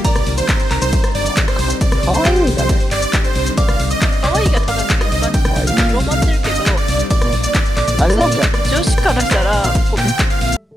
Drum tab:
RD |x---x---x---x---|x---x---x---x---|x---x---x---x---|x---x---x---x---|
HH |xxoxxxoxxxoxxxox|xxoxxxoxxooxxxox|xxoxxxoxxxoxxxox|xxoxxxoxxooxxxox|
SH |xx-xxx-xxx-xxx-x|xx-xxx-xxx-xxx-x|xx-xxx-xxx-xxx-x|xx-xxx-xxx-xxx-x|
CP |----x-x-----x---|----x-----x-x---|----x-x-----x---|----x-----x-x---|
SD |-r-------r---r--|-r--------------|-r-------r---r--|-r--------------|
BD |o---o---o---o---|o---o---o---o---|o---o---o---o---|o---o---o---o---|

RD |x---x---x---x---|x---x---x---x---|
HH |xxoxxxoxxxoxxxox|xxoxxxoxxooxxxox|
SH |xx-xxx-xxx-xxx-x|xx-xxx-xxx-xxx-x|
CP |----x-x-----x---|----x-----x-x---|
SD |-r-------r---r--|-r--------------|
BD |o---o---o---o---|o---o---o---o---|